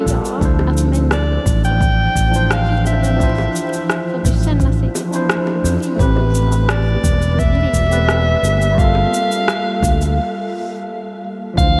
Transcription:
Already playing: tine electric piano G3 A#3 F4 A4
0.06 fretless electric bass A#1, kick, cabasa
0.25 cabasa
0.38 fretless electric bass D2, tine electric piano F3 D4, kick
0.42 tine electric piano E4 C5, cabasa
0.59 high bongo
0.77 cabasa
0.95 cabasa
1.11 soprano saxophone D5, cross-stick, cabasa
1.46 fretless electric bass A1, kick, cabasa
1.64 soprano saxophone G5, cabasa
1.81 kick, cabasa
2.16 fretless electric bass A1, kick, cabasa
2.29 tine electric piano F3 D4
2.34 tine electric piano E3 C5, cabasa
2.51 soprano saxophone F5, cross-stick, cabasa
2.85 soprano saxophone E5, high bongo, cabasa
3.04 cabasa
3.16 tine electric piano F3 D4, kick
3.21 tine electric piano E4 C5, cabasa
3.38 high bongo
3.56 cabasa
3.73 cabasa
3.90 cross-stick, cabasa
4.25 fretless electric bass A1, kick, cabasa
4.43 cabasa
4.60 kick, cabasa
4.95 high bongo, cabasa
5.08 tine electric piano F3 D4
5.13 tine electric piano E4 C5, cabasa
5.29 cross-stick, cabasa
5.47 high bongo
5.64 fretless electric bass F2, cabasa
5.83 cabasa
5.96 fretless electric bass A1, tine electric piano A3 C4, kick
6.00 tine electric piano G4 B4, soprano saxophone B4, cabasa
6.17 high bongo
6.35 cabasa
6.52 cabasa
6.69 soprano saxophone D5, cross-stick, cabasa
7.04 fretless electric bass E1, kick, cabasa
7.22 cabasa
7.39 soprano saxophone E5, kick, cabasa
7.73 fretless electric bass E1, kick, cabasa
7.89 tine electric piano A3 C4 G4 B4, cabasa
8.08 cross-stick, cabasa
8.43 fretless electric bass G1, high bongo, cabasa
8.62 cabasa
8.74 tine electric piano G3 A#3, kick
8.79 tine electric piano F4 A4, soprano saxophone F5, cabasa
8.95 high bongo
9.14 cabasa
9.32 cabasa
9.48 cross-stick, cabasa
9.83 fretless electric bass D2, kick, cabasa
10.01 cabasa
11.54 fretless electric bass D2, tine electric piano F3 D4, kick
11.58 tine electric piano E3 C5, soprano saxophone F5, cabasa

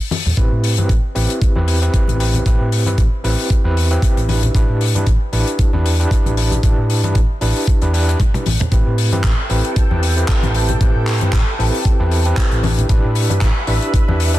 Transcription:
0.11 open hi-hat, high conga
0.26 fingered electric bass E2, low conga
0.37 fingered electric bass A1, tine electric piano C4 E4 G4 B4, kick
0.52 fingered electric bass A2
0.64 open hi-hat
0.77 fingered electric bass G2, tine electric piano C4 E4 G4 B4, closed hi-hat, high conga
0.89 fingered electric bass A1, kick, closed hi-hat
1.15 fingered electric bass A1, tine electric piano C4 E4 G4 B4, open hi-hat
1.30 closed hi-hat
1.42 muted fingered electric bass stroke, kick, closed hi-hat
1.55 fingered electric bass E2, tine electric piano C4 E4 G4 B4, high conga
1.68 open hi-hat
1.82 tine electric piano C4 E4 G4 B4, closed hi-hat
1.94 kick, closed hi-hat
2.08 fingered electric bass A1, closed hi-hat, high conga
2.19 tine electric piano C4 E4 G4 B4, open hi-hat
2.34 closed hi-hat, high conga, low conga
2.46 fingered electric bass A1, tine electric piano C4 E4 G4 B4, kick, closed hi-hat
2.60 fingered electric bass A2
2.72 open hi-hat
2.86 fingered electric bass G2, tine electric piano C4 E4 G4 B4, closed hi-hat, high conga
2.98 fingered electric bass A1, kick, closed hi-hat
3.24 fingered electric bass A1, tine electric piano C4 E4 G4 B4, open hi-hat
3.38 open hi-hat
3.50 kick, closed hi-hat
3.64 fingered electric bass E2, tine electric piano C4 E4 G4 B4
3.77 open hi-hat
3.91 tine electric piano C4 E4 G4 B4, closed hi-hat
4.02 kick, closed hi-hat
4.17 fingered electric bass A1, closed hi-hat
4.28 tine electric piano D4 E4 G4 B4, open hi-hat, high conga
4.43 closed hi-hat, low conga
4.54 fingered electric bass A1, tine electric piano D4 E4 G4 B4, kick, closed hi-hat
4.69 fingered electric bass A2
4.81 open hi-hat
4.95 fingered electric bass G2, tine electric piano D4 E4 G4 B4, closed hi-hat, high conga
5.06 fingered electric bass A1, kick, closed hi-hat
5.32 fingered electric bass A1, tine electric piano D4 E4 G4 B4, open hi-hat
5.48 closed hi-hat
5.59 muted fingered electric bass stroke, kick, closed hi-hat
5.73 fingered electric bass E2, tine electric piano D4 E4 G4 B4, high conga
5.86 open hi-hat
5.99 tine electric piano D4 E4 G4 B4, closed hi-hat
6.11 kick, closed hi-hat
6.26 fingered electric bass A1, closed hi-hat, high conga
6.37 tine electric piano D4 E4 G4 B4, open hi-hat
6.52 closed hi-hat, high conga, low conga
6.63 fingered electric bass A1, tine electric piano D4 E4 G4 B4, kick, closed hi-hat
6.78 fingered electric bass A2
6.90 open hi-hat
7.04 fingered electric bass G2, tine electric piano D4 E4 G4 B4, closed hi-hat, high conga
7.15 fingered electric bass A1, kick, closed hi-hat
7.41 fingered electric bass A1, tine electric piano D4 E4 G4 B4, open hi-hat
7.56 open hi-hat
7.67 kick, closed hi-hat
7.82 fingered electric bass E2, tine electric piano D4 E4 G4 B4, closed hi-hat
7.93 tine electric piano D4 E4 G4 B4, open hi-hat
8.08 tine electric piano D4 E4 G4 B4, closed hi-hat
8.20 kick, closed hi-hat, high tom
8.34 tine electric piano D4 E4 G4 B4, closed hi-hat, high tom
8.46 fingered electric bass A1, open hi-hat, high conga
8.60 closed hi-hat, mid tom, low conga
8.71 fingered electric bass A1, tine electric piano C4 E4 G4 B4, analog synth pad A4 G5, kick, closed hi-hat
8.87 fingered electric bass A2
8.98 open hi-hat
9.12 fingered electric bass G2, tine electric piano C4 E4 G4 B4, closed hi-hat, high conga
9.24 fingered electric bass A1, kick, clap, closed hi-hat
9.50 fingered electric bass A1, tine electric piano C4 E4 G4 B4, open hi-hat
9.65 closed hi-hat
9.76 muted fingered electric bass stroke, kick, closed hi-hat
9.90 fingered electric bass E2, tine electric piano C4 E4 G4 B4, high conga
10.03 open hi-hat
10.17 tine electric piano C4 E4 G4 B4, closed hi-hat
10.28 kick, clap, closed hi-hat
10.43 fingered electric bass A1, closed hi-hat, high conga
10.54 tine electric piano C4 E4 G4 B4, open hi-hat
10.69 closed hi-hat, high conga, low conga
10.80 fingered electric bass A1, tine electric piano C4 E4 G4 B4, kick, closed hi-hat
10.95 fingered electric bass A2
11.07 clap, open hi-hat
11.21 fingered electric bass G2, tine electric piano C4 E4 G4 B4, closed hi-hat, high conga
11.33 fingered electric bass A1, kick, clap, closed hi-hat
11.59 fingered electric bass A1, tine electric piano C4 E4 G4 B4, open hi-hat
11.74 open hi-hat
11.85 kick, closed hi-hat
11.99 fingered electric bass E2, tine electric piano C4 E4 G4 B4
12.11 open hi-hat
12.25 tine electric piano C4 E4 G4 B4, closed hi-hat
12.37 kick, clap, closed hi-hat
12.51 fingered electric bass A1, closed hi-hat
12.63 tine electric piano D4 E4 G4 B4, analog synth pad B4 E5, open hi-hat, high conga
12.79 closed hi-hat, low conga
12.89 fingered electric bass A1, tine electric piano D4 E4 G4 B4, kick, closed hi-hat
13.04 fingered electric bass A2
13.15 open hi-hat
13.30 fingered electric bass G2, tine electric piano D4 E4 G4 B4, closed hi-hat, high conga
13.41 fingered electric bass A1, kick, clap, closed hi-hat
13.67 fingered electric bass A1, tine electric piano D4 E4 G4 B4, open hi-hat
13.82 closed hi-hat
13.94 muted fingered electric bass stroke, kick, closed hi-hat
14.08 fingered electric bass E2, tine electric piano D4 E4 G4 B4, high conga
14.20 open hi-hat
14.34 tine electric piano D4 E4 G4 B4, closed hi-hat

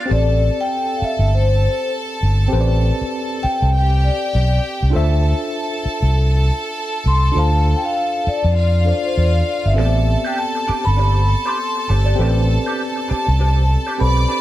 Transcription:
Already playing: clean electric guitar F4 D5
0.00 clean electric guitar D4
0.06 tine electric piano C4 G4 A4, violin section A4 A5
0.11 fingered electric bass A1, tine electric piano C5, vibraphone D5
0.18 tine electric piano D5
0.61 vibraphone G5
0.97 vibraphone F5
1.02 vibraphone E5, muted fingered electric bass stroke
1.19 fingered electric bass G1
1.34 vibraphone C5
2.23 fingered electric bass G1
2.48 tine electric piano C4 G4 A4
2.53 fingered electric bass A1, tine electric piano B4 C5
2.61 tine electric piano D5
3.01 muted fingered electric bass stroke
3.43 vibraphone G5, muted fingered electric bass stroke
3.62 fingered electric bass C2
3.74 violin section G4 G5
4.04 vibraphone D5
4.35 fingered electric bass B1
4.83 fingered electric bass C2
4.90 tine electric piano D4 F4 A4
4.95 fingered electric bass D2, violin section A4 A5, tine electric piano C5 E5
5.85 muted fingered electric bass stroke
6.02 fingered electric bass C2
7.06 fingered electric bass C2, vibraphone C6
7.32 fingered electric bass D2, tine electric piano D4 F4 A4
7.37 tine electric piano C5 F5, vibraphone A5
7.77 vibraphone G5
7.85 vibraphone F5
8.27 vibraphone D5, muted fingered electric bass stroke
8.44 fingered electric bass F2
8.57 violin section F4 F5
8.84 tine electric piano D4 F4 A4 C5 F5, vibraphone D5
9.06 vibraphone C5
9.17 fingered electric bass E2, vibraphone D5
9.66 fingered electric bass G1, vibraphone E5
9.74 fingered electric bass A1, tine electric piano C4 G4 A4, clean electric guitar D4
9.78 tine electric piano B3 D5, clean electric guitar G4 C5, violin section A4 A5
10.07 muted clean electric guitar stroke
10.25 clean electric guitar D4 G4 C5, vibraphone G5
10.38 vibraphone A5
10.55 muted clean electric guitar stroke
10.68 clean electric guitar D4 G4 C5, muted fingered electric bass stroke
10.85 fingered electric bass G1, vibraphone B5, muted clean electric guitar stroke
10.97 clean electric guitar D4 G4 C5
11.27 muted clean electric guitar stroke
11.46 clean electric guitar D4 G4 C5, vibraphone C6
11.59 muted clean electric guitar stroke
11.76 muted clean electric guitar stroke
11.89 fingered electric bass G1, clean electric guitar D4 G4 C5
12.05 clean electric guitar D4 G4 D5
12.15 fingered electric bass A1, tine electric piano C4 G4 A4, clean electric guitar D4
12.20 clean electric guitar G4 C5, tine electric piano B4 D5
12.49 muted clean electric guitar stroke
12.66 clean electric guitar D4 G4 C5
12.96 muted clean electric guitar stroke
13.08 clean electric guitar D4 G4 C5, muted fingered electric bass stroke
13.12 vibraphone A5
13.27 fingered electric bass C2, muted clean electric guitar stroke
13.39 clean electric guitar D4 G4 C5, vibraphone A5
13.69 muted clean electric guitar stroke
13.87 clean electric guitar D4 G4 C5
13.98 fingered electric bass B1, tine electric piano C4 G4 A4 B4 C5, violin section D5 D6, vibraphone B5, muted clean electric guitar stroke
14.17 muted clean electric guitar stroke
14.29 clean electric guitar D4 G4 C5

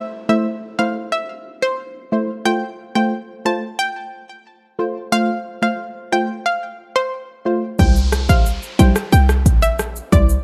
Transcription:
Already playing: downlifter
0.29 synth stab A3 E4 C5, synth pluck E5
0.79 synth stab A3 E4 C5, synth pluck F5
1.12 synth pluck E5
1.62 synth pluck C5
2.12 synth stab A3 E4 C5
2.45 synth stab A3 F4 C5, synth pluck G5
2.95 synth stab A3 F4 C5, synth pluck G5
3.45 synth stab A3 F4 C5, synth pluck A5
3.79 synth pluck G5
4.79 synth stab A3 F4 C5
5.12 synth stab A3 F4 C5, synth pluck F5
5.62 synth stab A3 F4 C5, synth pluck F5
6.12 synth stab A3 F4 C5, synth pluck G5
6.46 synth pluck F5
6.96 synth pluck C5
7.45 synth stab A3 F4 C5
7.79 808-style bass C2, synth stab G3 E4 C5, synth pluck G5, kick, downlifter, shaker
7.96 shaker
8.12 cross-stick, closed hi-hat, shaker
8.29 synth stab G3 E4 C5, synth pluck F5, kick, shaker
8.46 shaker
8.63 shaker
8.79 808-style bass A#1, synth stab G3 E4 C5, synth pluck G5, closed hi-hat, shaker
8.96 cross-stick, shaker
9.12 808-style bass C2, synth pluck G5, shaker
9.29 cross-stick, shaker
9.46 kick, closed hi-hat, shaker
9.62 808-style bass A#1, synth pluck E5, shaker
9.79 cross-stick, shaker
9.96 shaker
10.12 808-style bass C2, synth stab G3 E4 C5, synth pluck D5, kick, closed hi-hat, shaker
10.29 shaker

